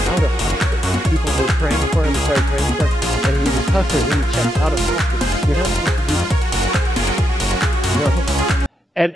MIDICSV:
0, 0, Header, 1, 5, 480
1, 0, Start_track
1, 0, Key_signature, -5, "minor"
1, 0, Tempo, 437956
1, 1150, Time_signature, 4, 2, 24, 8
1, 9491, End_track
2, 0, Start_track
2, 0, Title_t, "Supersaw synth"
2, 0, Program_c, 0, 81
2, 71, Note_on_c, 0, 66, 64
2, 158, Note_off_c, 0, 66, 0
2, 192, Note_on_c, 0, 73, 97
2, 193, Note_on_c, 0, 70, 77
2, 279, Note_off_c, 0, 70, 0
2, 279, Note_off_c, 0, 73, 0
2, 312, Note_on_c, 0, 66, 68
2, 398, Note_off_c, 0, 66, 0
2, 431, Note_on_c, 0, 66, 65
2, 518, Note_off_c, 0, 66, 0
2, 551, Note_on_c, 0, 66, 65
2, 638, Note_off_c, 0, 66, 0
2, 669, Note_on_c, 0, 70, 80
2, 669, Note_on_c, 0, 73, 98
2, 757, Note_off_c, 0, 70, 0
2, 757, Note_off_c, 0, 73, 0
2, 788, Note_on_c, 0, 66, 65
2, 877, Note_off_c, 0, 66, 0
2, 912, Note_on_c, 0, 66, 64
2, 998, Note_off_c, 0, 66, 0
2, 1032, Note_on_c, 0, 66, 64
2, 1119, Note_off_c, 0, 66, 0
2, 1152, Note_on_c, 0, 73, 97
2, 1153, Note_on_c, 0, 65, 79
2, 1239, Note_off_c, 0, 65, 0
2, 1239, Note_off_c, 0, 73, 0
2, 1271, Note_on_c, 0, 68, 62
2, 1358, Note_off_c, 0, 68, 0
2, 1392, Note_on_c, 0, 68, 63
2, 1479, Note_off_c, 0, 68, 0
2, 1510, Note_on_c, 0, 68, 77
2, 1510, Note_on_c, 0, 72, 92
2, 1597, Note_off_c, 0, 72, 0
2, 1598, Note_off_c, 0, 68, 0
2, 1630, Note_on_c, 0, 68, 66
2, 1718, Note_off_c, 0, 68, 0
2, 1750, Note_on_c, 0, 68, 65
2, 1838, Note_off_c, 0, 68, 0
2, 1871, Note_on_c, 0, 65, 79
2, 1871, Note_on_c, 0, 73, 97
2, 1958, Note_off_c, 0, 65, 0
2, 1958, Note_off_c, 0, 73, 0
2, 1993, Note_on_c, 0, 68, 65
2, 2079, Note_off_c, 0, 68, 0
2, 2111, Note_on_c, 0, 68, 63
2, 2198, Note_off_c, 0, 68, 0
2, 2232, Note_on_c, 0, 70, 96
2, 2233, Note_on_c, 0, 61, 74
2, 2318, Note_off_c, 0, 70, 0
2, 2319, Note_off_c, 0, 61, 0
2, 2354, Note_on_c, 0, 68, 66
2, 2439, Note_off_c, 0, 68, 0
2, 2473, Note_on_c, 0, 68, 68
2, 2559, Note_off_c, 0, 68, 0
2, 2592, Note_on_c, 0, 70, 94
2, 2593, Note_on_c, 0, 61, 79
2, 2678, Note_off_c, 0, 70, 0
2, 2679, Note_off_c, 0, 61, 0
2, 2714, Note_on_c, 0, 68, 66
2, 2799, Note_off_c, 0, 68, 0
2, 2833, Note_on_c, 0, 68, 63
2, 2919, Note_off_c, 0, 68, 0
2, 2953, Note_on_c, 0, 68, 65
2, 3039, Note_off_c, 0, 68, 0
2, 3074, Note_on_c, 0, 72, 80
2, 3074, Note_on_c, 0, 75, 102
2, 3159, Note_off_c, 0, 75, 0
2, 3160, Note_off_c, 0, 72, 0
2, 3193, Note_on_c, 0, 65, 64
2, 3279, Note_off_c, 0, 65, 0
2, 3312, Note_on_c, 0, 65, 64
2, 3399, Note_off_c, 0, 65, 0
2, 3430, Note_on_c, 0, 65, 64
2, 3518, Note_off_c, 0, 65, 0
2, 3552, Note_on_c, 0, 70, 75
2, 3552, Note_on_c, 0, 73, 92
2, 3639, Note_off_c, 0, 70, 0
2, 3639, Note_off_c, 0, 73, 0
2, 3671, Note_on_c, 0, 65, 66
2, 3758, Note_off_c, 0, 65, 0
2, 3791, Note_on_c, 0, 61, 78
2, 3792, Note_on_c, 0, 70, 90
2, 3878, Note_off_c, 0, 61, 0
2, 3878, Note_off_c, 0, 70, 0
2, 3912, Note_on_c, 0, 65, 65
2, 3998, Note_off_c, 0, 65, 0
2, 4030, Note_on_c, 0, 70, 99
2, 4031, Note_on_c, 0, 61, 76
2, 4118, Note_off_c, 0, 61, 0
2, 4118, Note_off_c, 0, 70, 0
2, 4148, Note_on_c, 0, 65, 67
2, 4237, Note_off_c, 0, 65, 0
2, 4269, Note_on_c, 0, 65, 66
2, 4357, Note_off_c, 0, 65, 0
2, 4389, Note_on_c, 0, 65, 65
2, 4477, Note_off_c, 0, 65, 0
2, 4509, Note_on_c, 0, 61, 78
2, 4509, Note_on_c, 0, 70, 98
2, 4597, Note_off_c, 0, 61, 0
2, 4597, Note_off_c, 0, 70, 0
2, 4629, Note_on_c, 0, 65, 66
2, 4717, Note_off_c, 0, 65, 0
2, 4749, Note_on_c, 0, 65, 64
2, 4837, Note_off_c, 0, 65, 0
2, 4870, Note_on_c, 0, 65, 65
2, 4958, Note_off_c, 0, 65, 0
2, 4989, Note_on_c, 0, 68, 79
2, 4990, Note_on_c, 0, 72, 100
2, 5077, Note_off_c, 0, 68, 0
2, 5077, Note_off_c, 0, 72, 0
2, 5112, Note_on_c, 0, 65, 65
2, 5199, Note_off_c, 0, 65, 0
2, 5231, Note_on_c, 0, 65, 65
2, 5318, Note_off_c, 0, 65, 0
2, 5350, Note_on_c, 0, 70, 95
2, 5351, Note_on_c, 0, 65, 76
2, 5437, Note_off_c, 0, 70, 0
2, 5438, Note_off_c, 0, 65, 0
2, 5470, Note_on_c, 0, 65, 66
2, 5557, Note_off_c, 0, 65, 0
2, 5586, Note_on_c, 0, 65, 66
2, 5675, Note_off_c, 0, 65, 0
2, 5706, Note_on_c, 0, 68, 75
2, 5708, Note_on_c, 0, 72, 94
2, 5796, Note_off_c, 0, 68, 0
2, 5796, Note_off_c, 0, 72, 0
2, 5829, Note_on_c, 0, 65, 68
2, 5917, Note_off_c, 0, 65, 0
2, 5948, Note_on_c, 0, 65, 66
2, 6037, Note_off_c, 0, 65, 0
2, 6069, Note_on_c, 0, 72, 96
2, 6070, Note_on_c, 0, 68, 77
2, 6157, Note_off_c, 0, 68, 0
2, 6157, Note_off_c, 0, 72, 0
2, 6190, Note_on_c, 0, 65, 64
2, 6277, Note_off_c, 0, 65, 0
2, 6309, Note_on_c, 0, 65, 66
2, 6397, Note_off_c, 0, 65, 0
2, 6430, Note_on_c, 0, 68, 76
2, 6430, Note_on_c, 0, 72, 99
2, 6517, Note_off_c, 0, 72, 0
2, 6518, Note_off_c, 0, 68, 0
2, 6549, Note_on_c, 0, 65, 64
2, 6637, Note_off_c, 0, 65, 0
2, 6667, Note_on_c, 0, 65, 64
2, 6756, Note_off_c, 0, 65, 0
2, 6787, Note_on_c, 0, 65, 64
2, 6876, Note_off_c, 0, 65, 0
2, 6908, Note_on_c, 0, 73, 102
2, 6909, Note_on_c, 0, 70, 80
2, 6997, Note_off_c, 0, 70, 0
2, 6997, Note_off_c, 0, 73, 0
2, 7031, Note_on_c, 0, 66, 63
2, 7118, Note_off_c, 0, 66, 0
2, 7151, Note_on_c, 0, 66, 67
2, 7238, Note_off_c, 0, 66, 0
2, 7269, Note_on_c, 0, 66, 62
2, 7357, Note_off_c, 0, 66, 0
2, 7390, Note_on_c, 0, 68, 78
2, 7391, Note_on_c, 0, 72, 88
2, 7478, Note_off_c, 0, 68, 0
2, 7478, Note_off_c, 0, 72, 0
2, 7510, Note_on_c, 0, 66, 66
2, 7597, Note_off_c, 0, 66, 0
2, 7630, Note_on_c, 0, 65, 80
2, 7630, Note_on_c, 0, 68, 92
2, 7717, Note_off_c, 0, 68, 0
2, 7718, Note_off_c, 0, 65, 0
2, 7750, Note_on_c, 0, 66, 69
2, 7837, Note_off_c, 0, 66, 0
2, 7867, Note_on_c, 0, 65, 77
2, 7868, Note_on_c, 0, 68, 93
2, 7956, Note_off_c, 0, 65, 0
2, 7956, Note_off_c, 0, 68, 0
2, 7990, Note_on_c, 0, 66, 66
2, 8077, Note_off_c, 0, 66, 0
2, 8109, Note_on_c, 0, 66, 65
2, 8197, Note_off_c, 0, 66, 0
2, 8230, Note_on_c, 0, 66, 65
2, 8317, Note_off_c, 0, 66, 0
2, 8350, Note_on_c, 0, 65, 81
2, 8350, Note_on_c, 0, 68, 97
2, 8438, Note_off_c, 0, 65, 0
2, 8438, Note_off_c, 0, 68, 0
2, 8471, Note_on_c, 0, 66, 65
2, 8558, Note_off_c, 0, 66, 0
2, 8591, Note_on_c, 0, 66, 63
2, 8678, Note_off_c, 0, 66, 0
2, 8712, Note_on_c, 0, 66, 63
2, 8799, Note_off_c, 0, 66, 0
2, 8832, Note_on_c, 0, 70, 97
2, 8833, Note_on_c, 0, 61, 80
2, 8918, Note_off_c, 0, 70, 0
2, 8919, Note_off_c, 0, 61, 0
2, 8951, Note_on_c, 0, 61, 67
2, 9038, Note_off_c, 0, 61, 0
2, 9071, Note_on_c, 0, 61, 66
2, 9158, Note_off_c, 0, 61, 0
2, 9191, Note_on_c, 0, 65, 78
2, 9192, Note_on_c, 0, 68, 95
2, 9278, Note_off_c, 0, 65, 0
2, 9278, Note_off_c, 0, 68, 0
2, 9311, Note_on_c, 0, 61, 63
2, 9398, Note_off_c, 0, 61, 0
2, 9431, Note_on_c, 0, 61, 65
2, 9491, Note_off_c, 0, 61, 0
2, 9491, End_track
3, 0, Start_track
3, 0, Title_t, "String section"
3, 0, Program_c, 1, 48
3, 0, Note_on_c, 1, 54, 80
3, 0, Note_on_c, 1, 61, 75
3, 0, Note_on_c, 1, 65, 75
3, 0, Note_on_c, 1, 68, 74
3, 0, Note_on_c, 1, 70, 89
3, 1130, Note_off_c, 1, 54, 0
3, 1130, Note_off_c, 1, 70, 0
3, 1131, Note_off_c, 1, 68, 0
3, 1150, Note_on_c, 1, 68, 94
3, 3031, Note_off_c, 1, 65, 0
3, 3071, Note_on_c, 1, 58, 82
3, 4945, Note_off_c, 1, 61, 0
3, 4952, Note_off_c, 1, 68, 0
3, 4971, Note_off_c, 1, 58, 0
3, 4989, Note_on_c, 1, 63, 72
3, 4990, Note_on_c, 1, 56, 84
3, 4990, Note_on_c, 1, 65, 91
3, 6890, Note_off_c, 1, 63, 0
3, 6891, Note_off_c, 1, 56, 0
3, 6908, Note_on_c, 1, 54, 82
3, 6909, Note_on_c, 1, 61, 75
3, 6909, Note_on_c, 1, 68, 76
3, 6909, Note_on_c, 1, 70, 93
3, 8810, Note_off_c, 1, 54, 0
3, 8810, Note_off_c, 1, 68, 0
3, 8810, Note_off_c, 1, 70, 0
3, 8832, Note_on_c, 1, 56, 86
3, 9491, Note_off_c, 1, 56, 0
3, 9491, Note_off_c, 1, 61, 0
3, 9491, Note_off_c, 1, 65, 0
3, 9491, End_track
4, 0, Start_track
4, 0, Title_t, "Analog synth bass"
4, 0, Program_c, 2, 38
4, 0, Note_on_c, 2, 30, 89
4, 111, Note_off_c, 2, 30, 0
4, 430, Note_on_c, 2, 30, 96
4, 591, Note_off_c, 2, 30, 0
4, 911, Note_on_c, 2, 42, 96
4, 1071, Note_off_c, 2, 42, 0
4, 1391, Note_on_c, 2, 37, 97
4, 1552, Note_off_c, 2, 37, 0
4, 1872, Note_on_c, 2, 37, 88
4, 2032, Note_off_c, 2, 37, 0
4, 2351, Note_on_c, 2, 37, 93
4, 2512, Note_off_c, 2, 37, 0
4, 2830, Note_on_c, 2, 37, 81
4, 2991, Note_off_c, 2, 37, 0
4, 3311, Note_on_c, 2, 34, 99
4, 3472, Note_off_c, 2, 34, 0
4, 3791, Note_on_c, 2, 34, 88
4, 3952, Note_off_c, 2, 34, 0
4, 4271, Note_on_c, 2, 34, 93
4, 4432, Note_off_c, 2, 34, 0
4, 4749, Note_on_c, 2, 46, 97
4, 4911, Note_off_c, 2, 46, 0
4, 5230, Note_on_c, 2, 29, 96
4, 5391, Note_off_c, 2, 29, 0
4, 5709, Note_on_c, 2, 29, 89
4, 5870, Note_off_c, 2, 29, 0
4, 6189, Note_on_c, 2, 29, 94
4, 6351, Note_off_c, 2, 29, 0
4, 6668, Note_on_c, 2, 41, 97
4, 6830, Note_off_c, 2, 41, 0
4, 7149, Note_on_c, 2, 30, 100
4, 7310, Note_off_c, 2, 30, 0
4, 7631, Note_on_c, 2, 30, 87
4, 7791, Note_off_c, 2, 30, 0
4, 8111, Note_on_c, 2, 30, 93
4, 8272, Note_off_c, 2, 30, 0
4, 8589, Note_on_c, 2, 42, 98
4, 8751, Note_off_c, 2, 42, 0
4, 9069, Note_on_c, 2, 37, 98
4, 9231, Note_off_c, 2, 37, 0
4, 9491, End_track
5, 0, Start_track
5, 0, Title_t, "Drums"
5, 69, Note_on_c, 9, 42, 52
5, 178, Note_off_c, 9, 42, 0
5, 188, Note_on_c, 9, 42, 80
5, 189, Note_on_c, 9, 36, 123
5, 298, Note_off_c, 9, 42, 0
5, 299, Note_off_c, 9, 36, 0
5, 429, Note_on_c, 9, 46, 110
5, 538, Note_off_c, 9, 46, 0
5, 550, Note_on_c, 9, 42, 55
5, 659, Note_off_c, 9, 42, 0
5, 670, Note_on_c, 9, 36, 122
5, 670, Note_on_c, 9, 39, 124
5, 670, Note_on_c, 9, 42, 80
5, 779, Note_off_c, 9, 36, 0
5, 779, Note_off_c, 9, 39, 0
5, 779, Note_off_c, 9, 42, 0
5, 790, Note_on_c, 9, 42, 37
5, 900, Note_off_c, 9, 42, 0
5, 910, Note_on_c, 9, 46, 113
5, 1020, Note_off_c, 9, 46, 0
5, 1031, Note_on_c, 9, 42, 52
5, 1031, Note_on_c, 9, 63, 63
5, 1140, Note_off_c, 9, 42, 0
5, 1140, Note_off_c, 9, 63, 0
5, 1150, Note_on_c, 9, 36, 125
5, 1151, Note_on_c, 9, 42, 80
5, 1260, Note_off_c, 9, 36, 0
5, 1260, Note_off_c, 9, 42, 0
5, 1270, Note_on_c, 9, 42, 35
5, 1380, Note_off_c, 9, 42, 0
5, 1390, Note_on_c, 9, 46, 116
5, 1500, Note_off_c, 9, 46, 0
5, 1510, Note_on_c, 9, 42, 53
5, 1620, Note_off_c, 9, 42, 0
5, 1630, Note_on_c, 9, 36, 127
5, 1630, Note_on_c, 9, 39, 122
5, 1630, Note_on_c, 9, 42, 81
5, 1740, Note_off_c, 9, 36, 0
5, 1740, Note_off_c, 9, 39, 0
5, 1740, Note_off_c, 9, 42, 0
5, 1750, Note_on_c, 9, 42, 34
5, 1860, Note_off_c, 9, 42, 0
5, 1870, Note_on_c, 9, 46, 116
5, 1870, Note_on_c, 9, 63, 89
5, 1980, Note_off_c, 9, 46, 0
5, 1980, Note_off_c, 9, 63, 0
5, 1991, Note_on_c, 9, 42, 49
5, 2100, Note_off_c, 9, 42, 0
5, 2110, Note_on_c, 9, 36, 119
5, 2110, Note_on_c, 9, 42, 79
5, 2220, Note_off_c, 9, 36, 0
5, 2220, Note_off_c, 9, 42, 0
5, 2349, Note_on_c, 9, 46, 115
5, 2459, Note_off_c, 9, 46, 0
5, 2471, Note_on_c, 9, 42, 53
5, 2581, Note_off_c, 9, 42, 0
5, 2590, Note_on_c, 9, 36, 124
5, 2590, Note_on_c, 9, 39, 114
5, 2590, Note_on_c, 9, 42, 76
5, 2700, Note_off_c, 9, 36, 0
5, 2700, Note_off_c, 9, 39, 0
5, 2700, Note_off_c, 9, 42, 0
5, 2711, Note_on_c, 9, 42, 36
5, 2821, Note_off_c, 9, 42, 0
5, 2830, Note_on_c, 9, 46, 116
5, 2940, Note_off_c, 9, 46, 0
5, 2951, Note_on_c, 9, 42, 51
5, 2951, Note_on_c, 9, 63, 64
5, 3060, Note_off_c, 9, 42, 0
5, 3060, Note_off_c, 9, 63, 0
5, 3070, Note_on_c, 9, 36, 124
5, 3070, Note_on_c, 9, 42, 76
5, 3179, Note_off_c, 9, 36, 0
5, 3180, Note_off_c, 9, 42, 0
5, 3190, Note_on_c, 9, 42, 35
5, 3300, Note_off_c, 9, 42, 0
5, 3310, Note_on_c, 9, 46, 106
5, 3310, Note_on_c, 9, 51, 81
5, 3420, Note_off_c, 9, 46, 0
5, 3420, Note_off_c, 9, 51, 0
5, 3430, Note_on_c, 9, 42, 53
5, 3540, Note_off_c, 9, 42, 0
5, 3550, Note_on_c, 9, 36, 127
5, 3550, Note_on_c, 9, 39, 118
5, 3550, Note_on_c, 9, 42, 80
5, 3660, Note_off_c, 9, 36, 0
5, 3660, Note_off_c, 9, 39, 0
5, 3660, Note_off_c, 9, 42, 0
5, 3669, Note_on_c, 9, 42, 35
5, 3779, Note_off_c, 9, 42, 0
5, 3789, Note_on_c, 9, 46, 113
5, 3789, Note_on_c, 9, 51, 84
5, 3789, Note_on_c, 9, 63, 91
5, 3899, Note_off_c, 9, 46, 0
5, 3899, Note_off_c, 9, 51, 0
5, 3899, Note_off_c, 9, 63, 0
5, 3910, Note_on_c, 9, 42, 53
5, 4020, Note_off_c, 9, 42, 0
5, 4030, Note_on_c, 9, 36, 123
5, 4030, Note_on_c, 9, 42, 76
5, 4139, Note_off_c, 9, 36, 0
5, 4139, Note_off_c, 9, 42, 0
5, 4270, Note_on_c, 9, 46, 105
5, 4270, Note_on_c, 9, 51, 83
5, 4379, Note_off_c, 9, 46, 0
5, 4379, Note_off_c, 9, 51, 0
5, 4390, Note_on_c, 9, 42, 52
5, 4500, Note_off_c, 9, 42, 0
5, 4510, Note_on_c, 9, 36, 110
5, 4510, Note_on_c, 9, 39, 118
5, 4510, Note_on_c, 9, 42, 78
5, 4619, Note_off_c, 9, 36, 0
5, 4620, Note_off_c, 9, 39, 0
5, 4620, Note_off_c, 9, 42, 0
5, 4631, Note_on_c, 9, 42, 37
5, 4740, Note_off_c, 9, 42, 0
5, 4751, Note_on_c, 9, 46, 108
5, 4751, Note_on_c, 9, 51, 82
5, 4860, Note_off_c, 9, 46, 0
5, 4860, Note_off_c, 9, 51, 0
5, 4871, Note_on_c, 9, 42, 52
5, 4871, Note_on_c, 9, 63, 67
5, 4980, Note_off_c, 9, 42, 0
5, 4980, Note_off_c, 9, 63, 0
5, 4990, Note_on_c, 9, 36, 117
5, 4991, Note_on_c, 9, 42, 81
5, 5099, Note_off_c, 9, 36, 0
5, 5100, Note_off_c, 9, 42, 0
5, 5110, Note_on_c, 9, 42, 37
5, 5219, Note_off_c, 9, 42, 0
5, 5230, Note_on_c, 9, 46, 103
5, 5230, Note_on_c, 9, 51, 85
5, 5340, Note_off_c, 9, 46, 0
5, 5340, Note_off_c, 9, 51, 0
5, 5350, Note_on_c, 9, 42, 54
5, 5460, Note_off_c, 9, 42, 0
5, 5470, Note_on_c, 9, 36, 116
5, 5471, Note_on_c, 9, 39, 121
5, 5471, Note_on_c, 9, 42, 82
5, 5579, Note_off_c, 9, 36, 0
5, 5581, Note_off_c, 9, 39, 0
5, 5581, Note_off_c, 9, 42, 0
5, 5591, Note_on_c, 9, 42, 36
5, 5700, Note_off_c, 9, 42, 0
5, 5711, Note_on_c, 9, 46, 106
5, 5711, Note_on_c, 9, 51, 88
5, 5711, Note_on_c, 9, 63, 90
5, 5821, Note_off_c, 9, 46, 0
5, 5821, Note_off_c, 9, 51, 0
5, 5821, Note_off_c, 9, 63, 0
5, 5831, Note_on_c, 9, 42, 54
5, 5940, Note_off_c, 9, 42, 0
5, 5950, Note_on_c, 9, 36, 116
5, 5950, Note_on_c, 9, 42, 78
5, 6059, Note_off_c, 9, 36, 0
5, 6060, Note_off_c, 9, 42, 0
5, 6190, Note_on_c, 9, 46, 99
5, 6190, Note_on_c, 9, 51, 81
5, 6300, Note_off_c, 9, 46, 0
5, 6300, Note_off_c, 9, 51, 0
5, 6310, Note_on_c, 9, 42, 55
5, 6419, Note_off_c, 9, 42, 0
5, 6430, Note_on_c, 9, 36, 114
5, 6430, Note_on_c, 9, 39, 115
5, 6430, Note_on_c, 9, 42, 81
5, 6539, Note_off_c, 9, 36, 0
5, 6539, Note_off_c, 9, 39, 0
5, 6539, Note_off_c, 9, 42, 0
5, 6550, Note_on_c, 9, 42, 36
5, 6660, Note_off_c, 9, 42, 0
5, 6670, Note_on_c, 9, 46, 102
5, 6670, Note_on_c, 9, 51, 83
5, 6779, Note_off_c, 9, 46, 0
5, 6779, Note_off_c, 9, 51, 0
5, 6791, Note_on_c, 9, 42, 54
5, 6901, Note_off_c, 9, 42, 0
5, 6910, Note_on_c, 9, 36, 114
5, 6910, Note_on_c, 9, 42, 87
5, 7019, Note_off_c, 9, 36, 0
5, 7019, Note_off_c, 9, 42, 0
5, 7031, Note_on_c, 9, 42, 39
5, 7141, Note_off_c, 9, 42, 0
5, 7150, Note_on_c, 9, 46, 102
5, 7150, Note_on_c, 9, 51, 86
5, 7259, Note_off_c, 9, 46, 0
5, 7259, Note_off_c, 9, 51, 0
5, 7270, Note_on_c, 9, 42, 57
5, 7380, Note_off_c, 9, 42, 0
5, 7390, Note_on_c, 9, 36, 121
5, 7391, Note_on_c, 9, 39, 121
5, 7391, Note_on_c, 9, 42, 85
5, 7499, Note_off_c, 9, 36, 0
5, 7500, Note_off_c, 9, 39, 0
5, 7500, Note_off_c, 9, 42, 0
5, 7511, Note_on_c, 9, 42, 38
5, 7620, Note_off_c, 9, 42, 0
5, 7631, Note_on_c, 9, 46, 108
5, 7631, Note_on_c, 9, 51, 88
5, 7631, Note_on_c, 9, 63, 88
5, 7740, Note_off_c, 9, 46, 0
5, 7740, Note_off_c, 9, 51, 0
5, 7740, Note_off_c, 9, 63, 0
5, 7751, Note_on_c, 9, 42, 56
5, 7860, Note_off_c, 9, 42, 0
5, 7870, Note_on_c, 9, 36, 116
5, 7870, Note_on_c, 9, 42, 83
5, 7979, Note_off_c, 9, 36, 0
5, 7980, Note_off_c, 9, 42, 0
5, 8111, Note_on_c, 9, 46, 102
5, 8111, Note_on_c, 9, 51, 84
5, 8220, Note_off_c, 9, 46, 0
5, 8220, Note_off_c, 9, 51, 0
5, 8230, Note_on_c, 9, 42, 57
5, 8339, Note_off_c, 9, 42, 0
5, 8350, Note_on_c, 9, 36, 109
5, 8350, Note_on_c, 9, 39, 112
5, 8350, Note_on_c, 9, 42, 82
5, 8459, Note_off_c, 9, 39, 0
5, 8459, Note_off_c, 9, 42, 0
5, 8460, Note_off_c, 9, 36, 0
5, 8469, Note_on_c, 9, 42, 39
5, 8579, Note_off_c, 9, 42, 0
5, 8589, Note_on_c, 9, 46, 102
5, 8589, Note_on_c, 9, 51, 85
5, 8698, Note_off_c, 9, 46, 0
5, 8698, Note_off_c, 9, 51, 0
5, 8709, Note_on_c, 9, 42, 57
5, 8709, Note_on_c, 9, 63, 65
5, 8819, Note_off_c, 9, 42, 0
5, 8819, Note_off_c, 9, 63, 0
5, 8829, Note_on_c, 9, 36, 114
5, 8830, Note_on_c, 9, 42, 87
5, 8939, Note_off_c, 9, 36, 0
5, 8940, Note_off_c, 9, 42, 0
5, 8951, Note_on_c, 9, 42, 40
5, 9060, Note_off_c, 9, 42, 0
5, 9070, Note_on_c, 9, 46, 102
5, 9070, Note_on_c, 9, 51, 84
5, 9179, Note_off_c, 9, 46, 0
5, 9179, Note_off_c, 9, 51, 0
5, 9191, Note_on_c, 9, 42, 56
5, 9300, Note_off_c, 9, 42, 0
5, 9309, Note_on_c, 9, 36, 120
5, 9310, Note_on_c, 9, 39, 127
5, 9310, Note_on_c, 9, 42, 88
5, 9419, Note_off_c, 9, 36, 0
5, 9420, Note_off_c, 9, 39, 0
5, 9420, Note_off_c, 9, 42, 0
5, 9430, Note_on_c, 9, 42, 39
5, 9491, Note_off_c, 9, 42, 0
5, 9491, End_track
0, 0, End_of_file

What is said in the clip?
out of hospice. People were praying for him and started praying for him, and he recovered and he checked out of hospice. You're not supposed to do that. You know? And,